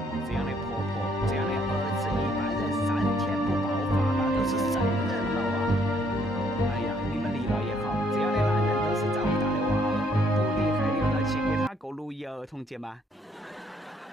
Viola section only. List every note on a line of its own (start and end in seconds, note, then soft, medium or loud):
0.00 0.33 C4 medium
0.34 0.78 A#3 medium
0.78 1.22 D4 medium
1.23 2.13 C4 medium
2.14 2.58 A#3 medium
2.57 3.02 A3 medium
3.03 3.46 A#3 medium
3.48 3.92 C4 medium
3.93 4.36 D4 medium
4.38 5.71 E4 medium
5.71 6.14 D4 medium
6.15 6.58 C4 medium
6.60 7.04 D4 medium
7.05 7.48 A#3 medium
7.49 7.92 C4 medium
7.94 8.36 C4 medium
8.38 9.26 F4 medium
9.26 10.14 D#4 medium
10.12 11.67 C4 medium